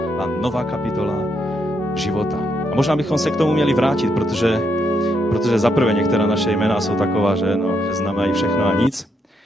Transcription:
Already playing: E2 A3 F#4
0.07 B4
0.49 D2 F#3 F#4 A4
1.36 G#4
1.77 D2 A3 F#4
2.64 D5
3.05 F2 F3 G#3 F4 C#5
3.49 B4
3.91 A4
4.31 G#3 F4 C#5
5.15 B4
5.56 F#2 A3 C#4 A4
6.39 G#4
6.80 A3 C#4 F#4
7.67 C#5
8.10 F2 G#3 D4 B4

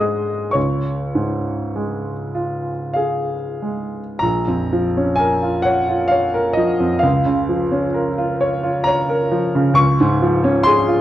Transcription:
Already playing: G#2 G#3 G#4 C5 D#5 C6 D#6
0.51 C#2 C#5 C#6
1.15 G#2
1.76 G#3
2.35 F4
2.94 G#4 F5
3.62 G#3
4.19 A#1 A#5
4.48 F2
4.73 F3
4.97 C#4
5.16 A#4 G#5
5.42 F4
5.62 C#5 F#5
5.88 F4
6.08 C#5 F5
6.34 A#4
6.54 F3 D#5
6.80 F2
6.99 C#2 F5
7.26 C#3
7.49 F3
7.72 C#4
7.94 A#4
8.18 F4
8.41 C#5
8.63 F4
8.84 C#5 A#5
9.09 A#4
9.32 F3
9.55 C#3
9.74 C#2 C#6
10.01 G#2
10.22 F3
10.44 C#4
10.64 G#4 C6
10.88 F4

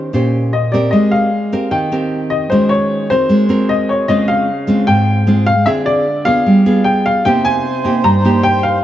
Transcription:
Already playing: D#3 C5
0.13 A#2 C#4 G4 C5
0.53 D#5
0.72 C4 G4 A#4 D5
0.91 G#3 D#5
1.11 F5
1.52 C4 G4 A#4
1.71 D#3 G5
1.92 C4 G4 A#4
2.30 D#5
2.50 D#3 G#3 C#4 F#4 C5
2.69 C#5
3.10 C4 F#4 A#4 C5
3.29 G#3
3.49 C4 F#4 A#4
3.69 D#5
3.89 C#5
4.08 C#3 G#3 C4 F4 D#5
4.28 F5
4.67 G#3 C4 F4
4.87 G#2 G5
5.27 G#3 C4 F4
5.46 F5
5.66 D3 C4 F4 G#4 E5
5.86 D5
6.25 B3 F4 G#4 F5
6.46 G3
6.66 B3 F4 G#4
6.84 G5
7.06 F5
7.25 C3 A#3 D#4 G4 C5 G5
7.45 G#5
7.84 A#3 D#4 G4
8.04 G2 A#5
8.25 A#3 D#4 G4
8.43 G5
8.63 F5

